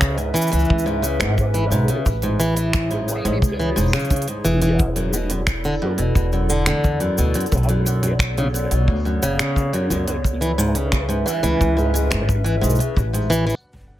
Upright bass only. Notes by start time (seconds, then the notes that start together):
Already playing: C#2
0.53 C#2
0.70 C#2
1.19 G#1
1.70 B1
2.06 A1
3.25 A1
3.42 C#2
3.77 E1
4.44 E1
5.98 E1
6.15 E1
6.67 E2
7.18 D2
7.52 B1
8.71 B1
8.88 D2
9.23 F#1
9.90 C#2
11.43 C#2
11.61 C#2
12.12 G#1
12.63 B1
12.97 A1